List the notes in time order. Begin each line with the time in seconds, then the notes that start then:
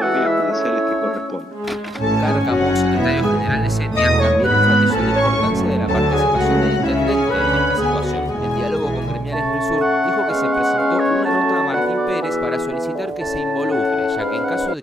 0.01 E3 G#3 E4 F#4 F#5 E6
0.26 E4 E5
0.50 A3 C#4 E4 C#5 E6
1.01 A3
1.28 C#4
1.52 G#3
2.01 A1 A2 C#4 A4 A5
2.26 G#1 G#2 G#4 G#5
2.50 F#1 F#2 F#4 F#5
2.97 E1 E2 B3 E4 E5
3.22 G#1 G#2 G#4 G#5
3.47 A1 A2 A3
3.96 E1 E2 D#5 D#6
4.20 C#5 C#6
4.44 G#1 G#2 B3 B4 B5
4.92 A1 A2 C#4 A4 A5
5.15 C#5 C#6
5.40 F#1 F#2 A3
5.88 D2 D3 F#3 A4 A5
6.13 G#4 G#5
6.35 C#2 C#3 A3 F#4 F#5
6.82 C#2 C#3 C#4 E4 E5
7.07 G#4 G#5
7.30 D2 D3 B4 B5
7.78 D2 D3 B3 G#4
7.82 G#5
8.03 F#4 F#5
8.29 E1 E2 G#3 G#4 G#5
8.82 B1 E3
9.07 D3
9.31 A3 C#4 A4 A5 C#6
9.81 F#5
10.29 G#3 B3 C#4 B4 F5 C#6
10.53 F#5
10.77 B3 C#4 B4 F5 C#6
11.00 C#5
11.25 F#3 A3 C#4 A4 A5 C#6
11.73 D3 B3 F#4 B4 F#5 B5
11.97 D5
12.21 E3 B3 G#4 B4 E5 G#5
12.71 E3
12.96 D3
13.20 A2 C#4 A4 C#5 A5
13.72 F#5
14.19 G#2 C#4 B4 C#5 F5 B5
14.44 F#5
14.67 C#4 B4 C#5 F5 B5